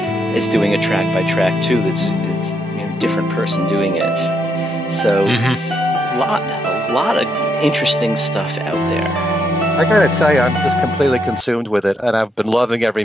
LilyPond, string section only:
\new Staff \with { instrumentName = "String section" } { \time 3/4 \key c \lydian \tempo 4 = 63 << { g'2. | g'2.~ | g'2. | <fis, fis'>2. | } \\ { <c a>2. | <e c'>2. | <d a>2. | <e d'>2. | } >> }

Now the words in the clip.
is doing a track by track too. That's it's you know different person doing it. So mm-hmm. lot a lot of interesting stuff out there. I gotta tell you, I'm just completely consumed with it, and I've been loving every